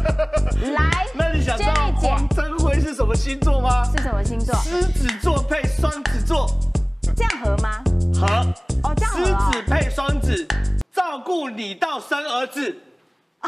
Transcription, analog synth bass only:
0, 0, Header, 1, 2, 480
1, 0, Start_track
1, 0, Tempo, 555556
1, 76, Time_signature, 4, 2, 24, 8
1, 9343, End_track
2, 0, Start_track
2, 0, Title_t, "Analog synth bass"
2, 0, Program_c, 0, 38
2, 313, Note_on_c, 0, 31, 96
2, 411, Note_off_c, 0, 31, 0
2, 438, Note_on_c, 0, 31, 90
2, 532, Note_off_c, 0, 31, 0
2, 679, Note_on_c, 0, 38, 78
2, 773, Note_off_c, 0, 38, 0
2, 1156, Note_on_c, 0, 38, 96
2, 1251, Note_off_c, 0, 38, 0
2, 1399, Note_on_c, 0, 31, 99
2, 1958, Note_off_c, 0, 31, 0
2, 2236, Note_on_c, 0, 36, 96
2, 2333, Note_off_c, 0, 36, 0
2, 2357, Note_on_c, 0, 36, 89
2, 2451, Note_off_c, 0, 36, 0
2, 2594, Note_on_c, 0, 31, 84
2, 2690, Note_off_c, 0, 31, 0
2, 2957, Note_on_c, 0, 31, 95
2, 3518, Note_off_c, 0, 31, 0
2, 3558, Note_on_c, 0, 31, 104
2, 3652, Note_off_c, 0, 31, 0
2, 3674, Note_on_c, 0, 31, 91
2, 3866, Note_off_c, 0, 31, 0
2, 4154, Note_on_c, 0, 29, 96
2, 4251, Note_off_c, 0, 29, 0
2, 4276, Note_on_c, 0, 29, 85
2, 4371, Note_off_c, 0, 29, 0
2, 4520, Note_on_c, 0, 36, 78
2, 4613, Note_off_c, 0, 36, 0
2, 4996, Note_on_c, 0, 36, 96
2, 5091, Note_off_c, 0, 36, 0
2, 5234, Note_on_c, 0, 29, 98
2, 5795, Note_off_c, 0, 29, 0
2, 6073, Note_on_c, 0, 29, 96
2, 6171, Note_off_c, 0, 29, 0
2, 6194, Note_on_c, 0, 29, 86
2, 6290, Note_off_c, 0, 29, 0
2, 6434, Note_on_c, 0, 36, 83
2, 6530, Note_off_c, 0, 36, 0
2, 6791, Note_on_c, 0, 41, 96
2, 7355, Note_off_c, 0, 41, 0
2, 7514, Note_on_c, 0, 36, 83
2, 7612, Note_off_c, 0, 36, 0
2, 7631, Note_on_c, 0, 29, 88
2, 7728, Note_off_c, 0, 29, 0
2, 7991, Note_on_c, 0, 31, 93
2, 8090, Note_off_c, 0, 31, 0
2, 8114, Note_on_c, 0, 31, 85
2, 8210, Note_off_c, 0, 31, 0
2, 8357, Note_on_c, 0, 38, 88
2, 8452, Note_off_c, 0, 38, 0
2, 8838, Note_on_c, 0, 38, 96
2, 8932, Note_off_c, 0, 38, 0
2, 9079, Note_on_c, 0, 31, 96
2, 9343, Note_off_c, 0, 31, 0
2, 9343, End_track
0, 0, End_of_file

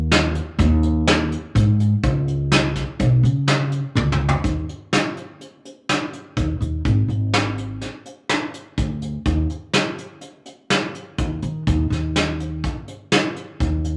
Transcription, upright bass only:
0, 0, Header, 1, 2, 480
1, 0, Start_track
1, 0, Tempo, 481928
1, 2025, Time_signature, 5, 2, 24, 8
1, 13911, End_track
2, 0, Start_track
2, 0, Title_t, "Upright bass"
2, 0, Program_c, 0, 32
2, 0, Note_on_c, 0, 39, 98
2, 378, Note_off_c, 0, 39, 0
2, 583, Note_on_c, 0, 39, 103
2, 1332, Note_off_c, 0, 39, 0
2, 1545, Note_on_c, 0, 44, 89
2, 1919, Note_off_c, 0, 44, 0
2, 2027, Note_on_c, 0, 37, 89
2, 2774, Note_off_c, 0, 37, 0
2, 2983, Note_on_c, 0, 35, 83
2, 3170, Note_off_c, 0, 35, 0
2, 3219, Note_on_c, 0, 49, 76
2, 3782, Note_off_c, 0, 49, 0
2, 3938, Note_on_c, 0, 37, 84
2, 4314, Note_off_c, 0, 37, 0
2, 4421, Note_on_c, 0, 39, 74
2, 4609, Note_off_c, 0, 39, 0
2, 6342, Note_on_c, 0, 39, 81
2, 6530, Note_off_c, 0, 39, 0
2, 6580, Note_on_c, 0, 39, 76
2, 6769, Note_off_c, 0, 39, 0
2, 6823, Note_on_c, 0, 32, 89
2, 7012, Note_off_c, 0, 32, 0
2, 7055, Note_on_c, 0, 32, 70
2, 7808, Note_off_c, 0, 32, 0
2, 8743, Note_on_c, 0, 38, 84
2, 9119, Note_off_c, 0, 38, 0
2, 9220, Note_on_c, 0, 39, 84
2, 9410, Note_off_c, 0, 39, 0
2, 11139, Note_on_c, 0, 39, 82
2, 11330, Note_off_c, 0, 39, 0
2, 11380, Note_on_c, 0, 51, 73
2, 11570, Note_off_c, 0, 51, 0
2, 11625, Note_on_c, 0, 39, 95
2, 11813, Note_off_c, 0, 39, 0
2, 11855, Note_on_c, 0, 39, 77
2, 12608, Note_off_c, 0, 39, 0
2, 13548, Note_on_c, 0, 39, 85
2, 13911, Note_off_c, 0, 39, 0
2, 13911, End_track
0, 0, End_of_file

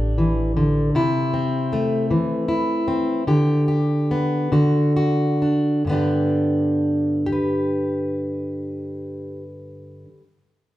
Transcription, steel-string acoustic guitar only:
0, 0, Header, 1, 2, 480
1, 0, Start_track
1, 0, Key_signature, 1, "major"
1, 0, Tempo, 763359
1, 591, Time_signature, 6, 3, 24, 8
1, 1557, Tempo, 811908
1, 2517, Tempo, 864553
1, 2997, Tempo, 937500
1, 5968, End_track
2, 0, Start_track
2, 0, Title_t, "Steel-string acoustic guitar"
2, 0, Program_c, 0, 25
2, 0, Note_on_c, 0, 62, 44
2, 0, Note_on_c, 0, 67, 54
2, 113, Note_on_c, 0, 52, 55
2, 352, Note_off_c, 0, 52, 0
2, 356, Note_on_c, 0, 50, 53
2, 564, Note_off_c, 0, 62, 0
2, 566, Note_off_c, 0, 67, 0
2, 592, Note_off_c, 0, 50, 0
2, 598, Note_on_c, 0, 48, 61
2, 602, Note_on_c, 0, 64, 60
2, 840, Note_on_c, 0, 60, 48
2, 1086, Note_on_c, 0, 57, 45
2, 1316, Note_off_c, 0, 48, 0
2, 1325, Note_on_c, 0, 52, 49
2, 1555, Note_off_c, 0, 64, 0
2, 1562, Note_on_c, 0, 64, 47
2, 1787, Note_off_c, 0, 60, 0
2, 1794, Note_on_c, 0, 60, 46
2, 2001, Note_off_c, 0, 60, 0
2, 2005, Note_off_c, 0, 52, 0
2, 2007, Note_off_c, 0, 57, 0
2, 2028, Note_on_c, 0, 50, 54
2, 2029, Note_off_c, 0, 64, 0
2, 2032, Note_on_c, 0, 67, 52
2, 2262, Note_off_c, 0, 67, 0
2, 2269, Note_on_c, 0, 67, 49
2, 2523, Note_on_c, 0, 59, 39
2, 2724, Note_off_c, 0, 67, 0
2, 2743, Note_off_c, 0, 50, 0
2, 2750, Note_on_c, 0, 50, 54
2, 2754, Note_on_c, 0, 66, 48
2, 2757, Note_off_c, 0, 59, 0
2, 2990, Note_off_c, 0, 66, 0
2, 2997, Note_on_c, 0, 66, 49
2, 3230, Note_on_c, 0, 62, 42
2, 3436, Note_off_c, 0, 66, 0
2, 3437, Note_off_c, 0, 62, 0
2, 3449, Note_on_c, 0, 43, 46
2, 3456, Note_off_c, 0, 50, 0
2, 3462, Note_on_c, 0, 50, 44
2, 3473, Note_on_c, 0, 59, 45
2, 3481, Note_on_c, 0, 62, 38
2, 3489, Note_on_c, 0, 67, 38
2, 4172, Note_off_c, 0, 59, 0
2, 4174, Note_off_c, 0, 67, 0
2, 4174, Note_on_c, 0, 67, 48
2, 4203, Note_off_c, 0, 62, 0
2, 4205, Note_on_c, 0, 71, 48
2, 5598, Note_off_c, 0, 43, 0
2, 5610, Note_off_c, 0, 50, 0
2, 5672, Note_off_c, 0, 67, 0
2, 5688, Note_off_c, 0, 71, 0
2, 5968, End_track
0, 0, End_of_file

